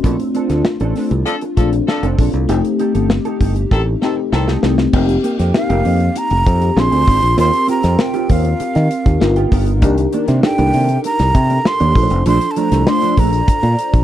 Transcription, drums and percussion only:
0.04 kick medium
0.04 closed hi-hat medium
0.20 closed hi-hat medium
0.35 closed hi-hat medium
0.50 snare soft
0.50 closed hi-hat medium
0.65 snare loud
0.80 closed hi-hat soft
0.96 snare soft
0.96 open hi-hat medium
1.11 closed hi-hat soft
1.26 closed hi-hat medium
1.41 closed hi-hat soft
1.57 kick medium
1.57 closed hi-hat medium
1.73 closed hi-hat soft
1.88 snare medium
2.03 closed hi-hat soft
2.19 kick medium
2.19 open hi-hat medium
2.33 closed hi-hat soft
2.49 closed hi-hat medium
2.65 closed hi-hat medium
2.79 closed hi-hat medium
2.95 closed hi-hat medium
3.10 snare loud
3.25 closed hi-hat soft
3.40 kick medium
3.40 open hi-hat medium
3.56 closed hi-hat soft
3.71 kick medium
3.71 snare medium
4.02 snare medium
4.32 snare medium
4.48 snare medium
4.63 snare medium
4.78 snare medium
4.93 kick loud
4.93 crash medium
5.09 closed hi-hat medium
5.24 closed hi-hat medium
5.39 snare soft
5.39 closed hi-hat medium
5.54 snare loud
5.70 closed hi-hat soft
5.85 open hi-hat medium
6.00 closed hi-hat soft
6.16 closed hi-hat medium
6.30 closed hi-hat soft
6.46 kick medium
6.46 closed hi-hat medium
6.62 closed hi-hat soft
6.77 snare loud
6.92 closed hi-hat soft
7.07 kick loud
7.07 open hi-hat medium
7.22 closed hi-hat soft
7.38 closed hi-hat loud
7.53 closed hi-hat medium
7.68 closed hi-hat medium
7.83 snare soft
7.83 closed hi-hat medium
7.99 snare loud
8.14 closed hi-hat soft
8.29 kick medium
8.29 open hi-hat medium
8.45 closed hi-hat medium
8.60 closed hi-hat medium
8.75 snare soft
8.75 closed hi-hat soft
8.91 closed hi-hat medium
9.06 kick medium
9.06 closed hi-hat soft
9.21 snare medium
9.36 closed hi-hat soft
9.52 kick medium
9.52 open hi-hat medium
9.66 closed hi-hat medium
9.82 kick loud
9.82 closed hi-hat medium
9.98 closed hi-hat medium
10.13 closed hi-hat medium
10.28 snare soft
10.28 closed hi-hat medium
10.43 snare loud
10.58 closed hi-hat soft
10.73 open hi-hat medium
10.89 closed hi-hat medium
11.04 closed hi-hat medium
11.19 snare soft
11.19 closed hi-hat soft
11.35 kick medium
11.35 closed hi-hat medium
11.50 closed hi-hat soft
11.65 snare loud
11.80 closed hi-hat soft
11.95 kick loud
11.95 open hi-hat medium
12.10 closed hi-hat medium
12.26 closed hi-hat loud
12.41 closed hi-hat medium
12.56 closed hi-hat medium
12.72 snare soft
12.72 closed hi-hat medium
12.87 snare loud
13.02 closed hi-hat soft
13.17 kick medium
13.17 open hi-hat medium
13.33 closed hi-hat soft
13.48 kick medium
13.48 closed hi-hat medium
13.63 closed hi-hat soft
13.79 closed hi-hat medium
13.94 kick medium
13.94 closed hi-hat soft

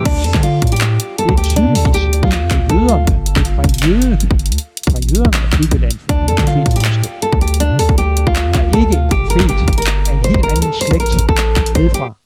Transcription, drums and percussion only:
0.05 kick loud
0.05 closed hi-hat medium
0.05 crash loud
0.24 closed hi-hat medium
0.34 kick loud
0.34 clap medium
0.43 closed hi-hat medium
0.62 kick loud
0.62 closed hi-hat medium
0.67 closed hi-hat medium
0.72 closed hi-hat medium
0.76 closed hi-hat medium
0.81 clap loud
0.81 closed hi-hat medium
1.00 closed hi-hat medium
1.18 closed hi-hat medium
1.29 kick medium
1.37 closed hi-hat soft
1.44 closed hi-hat medium
1.50 closed hi-hat medium
1.56 closed hi-hat medium
1.75 open hi-hat medium
1.85 kick loud
1.94 closed hi-hat medium
2.13 closed hi-hat medium
2.23 kick loud
2.32 clap loud
2.32 closed hi-hat medium
2.51 kick medium
2.51 clap medium
2.51 closed hi-hat medium
2.69 kick loud
2.69 closed hi-hat medium
2.89 closed hi-hat medium
3.07 kick loud
3.07 closed hi-hat medium
3.26 closed hi-hat medium
3.36 kick loud
3.36 clap medium
3.45 closed hi-hat medium
3.64 kick medium
3.64 closed hi-hat medium
3.69 closed hi-hat medium
3.74 closed hi-hat medium
3.78 closed hi-hat medium
3.83 clap loud
4.02 closed hi-hat medium
4.20 closed hi-hat medium
4.31 kick loud
4.39 closed hi-hat soft
4.46 closed hi-hat medium
4.52 closed hi-hat medium
4.58 closed hi-hat medium
4.77 closed hi-hat medium
4.77 open hi-hat medium
4.83 kick loud
4.83 closed hi-hat medium
4.90 closed hi-hat medium
4.96 closed hi-hat medium
5.02 closed hi-hat soft
5.09 closed hi-hat soft
5.15 closed hi-hat medium
5.25 kick loud
5.34 clap loud
5.34 closed hi-hat medium
5.53 kick loud
5.53 clap medium
5.53 closed hi-hat medium
5.63 closed hi-hat medium
5.71 kick loud
5.71 closed hi-hat medium
5.91 closed hi-hat medium
6.09 kick loud
6.09 closed hi-hat medium
6.28 closed hi-hat medium
6.38 kick loud
6.38 clap medium
6.47 closed hi-hat medium
6.66 kick medium
6.66 closed hi-hat medium
6.71 closed hi-hat medium
6.76 closed hi-hat medium
6.80 closed hi-hat medium
6.85 clap loud
7.04 closed hi-hat medium
7.22 closed hi-hat medium
7.32 kick loud
7.41 closed hi-hat soft
7.48 closed hi-hat medium
7.54 closed hi-hat medium
7.60 closed hi-hat medium
7.79 open hi-hat medium
7.89 kick loud
7.98 closed hi-hat medium
8.17 closed hi-hat medium
8.27 kick loud
8.36 clap loud
8.36 closed hi-hat medium
8.54 kick medium
8.54 clap medium
8.54 closed hi-hat medium
8.73 kick medium
8.73 closed hi-hat medium
8.92 closed hi-hat medium
9.11 kick loud
9.11 closed hi-hat medium
9.30 closed hi-hat medium
9.40 kick loud
9.40 clap medium
9.49 closed hi-hat medium
9.68 kick loud
9.68 closed hi-hat medium
9.73 closed hi-hat medium
9.78 closed hi-hat medium
9.82 closed hi-hat medium
9.86 clap loud
9.86 closed hi-hat medium
10.05 closed hi-hat medium
10.24 closed hi-hat medium
10.34 kick loud
10.43 closed hi-hat soft
10.49 closed hi-hat medium
10.56 closed hi-hat medium
10.62 closed hi-hat medium
10.81 closed hi-hat medium
10.81 open hi-hat medium
10.87 kick loud
10.87 closed hi-hat medium
10.93 closed hi-hat medium
11.00 closed hi-hat medium
11.06 closed hi-hat soft
11.12 closed hi-hat soft
11.19 closed hi-hat medium
11.29 kick loud
11.37 clap loud
11.37 closed hi-hat medium
11.56 kick loud
11.56 clap medium
11.56 closed hi-hat medium
11.66 closed hi-hat medium
11.75 kick loud
11.75 closed hi-hat medium
11.94 closed hi-hat medium

